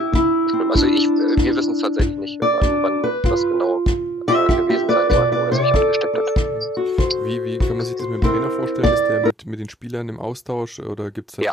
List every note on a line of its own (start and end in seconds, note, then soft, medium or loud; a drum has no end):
0.00 0.13 E4 medium
0.12 0.70 C3 medium
0.12 2.01 E4 loud
0.12 kick medium
0.53 0.73 C4 soft
0.74 1.32 G2 medium
0.74 2.63 D4 soft
0.74 kick medium
1.37 1.96 G2 medium
1.37 kick medium
2.00 2.58 G2 medium
2.00 kick medium
2.42 3.04 D5 loud
2.62 3.20 G2 medium
2.62 3.03 D4 soft
2.62 kick medium
3.04 3.66 B4 medium
3.24 3.82 G2 medium
3.24 4.25 F4 medium
3.24 kick medium
3.86 4.45 G2 medium
3.86 kick medium
4.28 5.73 F4 soft
4.28 4.37 G4 medium
4.28 4.48 E5 loud
4.49 5.07 G2 medium
4.49 4.55 G4 medium
4.49 4.69 E5 medium
4.49 kick medium
4.70 4.81 G4 medium
4.70 4.90 E5 medium
4.89 5.08 B4 medium
4.89 5.09 D5 medium
5.10 5.51 B2 medium
5.10 5.31 B4 medium
5.10 5.31 D5 medium
5.10 kick medium
5.32 5.53 B4 medium
5.32 5.50 D5 medium
5.52 5.75 C3 medium
5.52 6.77 D5 medium
5.74 6.31 D3 medium
5.74 6.12 A4 medium
5.74 kick medium
6.13 8.20 A4 soft
6.36 6.94 D3 medium
6.36 kick medium
6.77 7.60 F#4 soft
6.98 7.56 D3 medium
6.98 7.98 C5 soft
6.98 kick medium
7.60 8.18 D3 medium
7.60 8.20 F#4 soft
7.60 kick medium
7.99 8.20 C5 soft
8.22 8.80 C3 medium
8.22 9.30 C4 medium
8.22 9.22 E4 medium
8.22 9.24 A#4 medium
8.22 8.83 C5 medium
8.22 kick medium
8.83 9.30 C3 medium
8.83 9.26 D5 loud
8.83 kick medium
9.23 9.30 E4 medium
9.23 9.30 A#4 loud